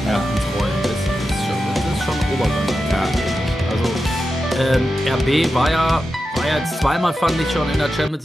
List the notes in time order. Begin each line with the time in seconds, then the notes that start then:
Already playing: C3 G3 C4 G5
0.14 A#1 D5, open hi-hat
0.37 B1 G2 D3 G3, kick, open hi-hat
0.59 B1 D5, kick, open hi-hat
0.83 F#1, snare, open hi-hat
1.06 B1 D5, kick, open hi-hat
1.19 snare
1.29 A2 G5, kick, open hi-hat
1.52 B2, open hi-hat
1.75 C#2, snare, open hi-hat
1.97 D2 D3 A3 D4 F#5, open hi-hat
2.11 snare
2.21 F#2 F#5, kick, open hi-hat
2.44 D2, kick, open hi-hat
2.50 D5
2.67 D2 E5, snare, open hi-hat
2.91 D2 F#5, kick, open hi-hat
3.04 snare
3.13 E1 E2 B2 E3 E5, kick, snare
3.26 snare
3.36 E1, mid tom
3.48 kick
3.59 E1, mid tom
3.71 mid tom
3.82 E1, snare
3.95 snare
4.05 E1 E2 B2 E3 A5, kick, crash
4.20 G5
4.31 E5
4.43 D5
4.51 E1 E2 B2 B4, snare, crash
4.74 G1 G2 D3 G3 G4, kick
4.98 crash
5.20 E1 E2 B2 E3, kick
5.43 snare, crash
5.66 B1 B2 F#3 B3, kick
5.89 E1 E2 B2, kick, crash
6.14 B5
6.25 A5
6.34 E1 E2 B2 E3 B5, snare, crash
6.46 A5
6.56 G5
6.71 E5, snare
6.79 G5, kick, crash
6.92 E5
7.05 D5
7.17 B4
7.27 B1 B2 F#3 B3 D5, snare, crash
7.39 B4
7.52 A#4
7.61 A4
7.74 A1 A2 E3 A3 G4, kick, crash
7.85 A4
7.98 G4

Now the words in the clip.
in, ja. ins Rollen. Das, das, ist schon, das ist schon eine Obergranate, ja. sehe ich ähnlich. Also ähm, RB war ja, war ja jetzt zweimal, fand ich schon in der Champions